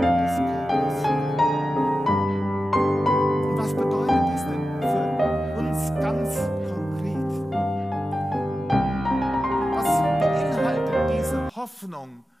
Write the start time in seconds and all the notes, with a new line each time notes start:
0.00 F2 F5
0.37 C3
0.69 D3 C4 G#4 G5
1.04 D3 C4 G#4 G#5
1.39 D3 A#5
1.75 D3 C4 G#4
2.06 G2 B5
2.42 G3
2.73 D3 B3 G4 C6
3.06 D3 B3 G4 B5
3.43 D3
3.77 D3 B3 G4
4.09 F2 G5
4.46 D3
4.82 B3 G4 F5
5.19 D#2 D#5
5.60 D#3
5.96 C4 G4 D5
6.36 G2 C5
6.77 D#3
7.14 C4 G4
7.52 G2 F5
7.92 D3 G#5
8.12 G5
8.32 B3 G4 G#5
8.70 C2 G5
9.05 A#5
9.10 C4
9.22 G#5
9.34 A#5
9.44 C6
9.50 G4 A#5
9.62 G#5
9.73 G5
9.85 D#3 F5
10.04 D5
10.21 G4 D#5
10.41 D5
10.57 C4 C5
10.77 A#4
10.93 D#2 C5
11.31 C4